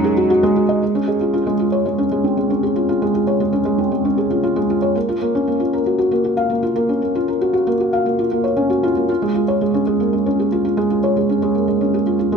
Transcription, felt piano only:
Already playing: G#3 C#4 D#4 F#4 G#4 D#5
0.04 G#4
0.17 F#4
0.30 F#4
0.43 G#3
0.56 F#4
0.69 D#5
0.82 G#3
0.95 C#4
1.08 G#4
1.21 F4
1.33 F4
1.47 G#3
1.59 F4
1.72 C#5
1.86 G#3
1.98 C#4
2.11 G#3
2.24 C4
2.37 G#3
2.50 C#4
2.63 G#4
2.76 F4
2.89 F4
3.02 G#3
3.14 F4
3.27 C#5
3.40 G#3
3.52 C#4
3.65 G#3
3.78 C4
3.91 G#3
4.05 C#4
4.17 G#4
4.30 F4
4.43 F4
4.56 G#3
4.70 F4
4.82 C#5
4.95 A#3
5.09 F4
5.21 A#3
5.35 C#4
5.47 A#3
5.60 F4
5.73 A#4
5.86 F#4
5.98 F#4
6.11 A#3
6.24 F#4
6.37 F5
6.50 A#3
6.63 F4
6.76 A#3
6.89 C#4
7.02 A#3
7.15 F4
7.28 A#4
7.41 F#4
7.53 F#4
7.67 A#3
7.80 F#4
7.93 F5
8.06 A#3
8.19 F4
8.31 A#3
8.44 C#5
8.57 C#4
8.70 F#4
8.83 F4
8.97 A#3
9.09 F4
9.22 G#3
9.35 F4
9.48 C#5
9.61 G#3
9.74 C#4
9.87 G#3
10.00 A#3
10.13 G#3
10.26 C#4
10.39 G#4
10.52 F4
10.65 F4
10.77 G#3
10.90 F4
11.04 C#5
11.17 G#3
11.29 C#4
11.42 G#3
11.55 A#3
11.68 G#3
11.81 C#4
11.94 G#4
12.06 F4
12.19 F4
12.32 G#3

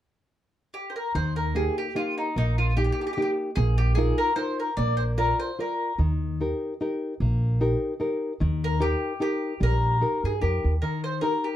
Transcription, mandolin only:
0.74 G4
0.90 C5
0.96 A#4
1.15 C5
1.36 A#4
1.56 G#4
1.78 G4
1.96 F4
2.18 D#4
2.38 D#4
2.58 F4
2.77 G4
2.84 G4
2.92 G4
3.01 G4
3.07 G4
3.13 G4
3.22 G4
3.56 G#4
3.78 G4
3.95 G#4
4.18 A#4
4.36 C5
4.60 A#4
4.77 D5
4.97 C5
5.18 A#4
5.40 C5
5.60 A#4
8.64 A#4
8.82 G4
9.22 G4
9.63 A#4
10.25 G#4
10.41 G4
10.82 A#4
11.04 C5
11.21 A#4
11.44 G4

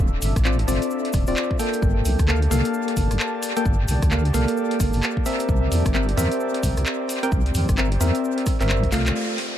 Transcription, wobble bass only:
0.00 D1
0.22 G1
0.36 A1
0.68 G1
1.14 D1
1.28 D1
1.82 G1
2.05 C2
2.19 D2
2.51 C2
2.97 G1
3.11 G1
3.66 G1
3.89 C2
4.02 D2
4.34 C2
4.80 G1
4.94 G1
5.49 C2
5.72 E2
5.86 G1
6.17 E2
6.63 C2
6.77 C2
7.32 C2
7.55 E2
7.69 G1
8.01 E2
8.61 G1
8.92 C2

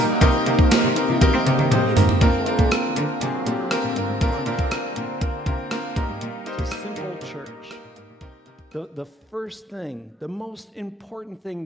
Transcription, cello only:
0.21 C3
0.46 C3
0.84 C3
1.09 C3
1.34 C4
1.46 C3
1.59 D#3
1.71 C3
1.96 G#2
2.21 A#2
2.59 A#2
2.96 D3
3.21 C3
3.46 A#2
3.84 A#2
3.96 G2
4.09 G#2
4.21 A#2
4.46 A#2
4.96 A#2
5.46 C3
5.71 A#3
5.96 A#2
6.09 G#2
6.21 A#2
6.59 A#2
6.96 D#3
7.21 C3
7.46 A#2
7.84 A#2
7.97 G#2
8.09 A#2
8.21 C3
8.46 C3
8.97 C3
9.46 D#3
9.71 C4
9.96 C3
10.09 A#2

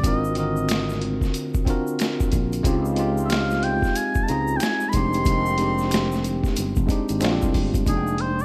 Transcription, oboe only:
0.06 D#5
0.38 D#5
3.25 E5
3.31 F5
3.64 G5
3.97 G#5
4.23 A5
4.29 A#5
4.57 G5
4.63 G#5
4.89 B5
4.94 C6
7.88 G#4
8.21 C5

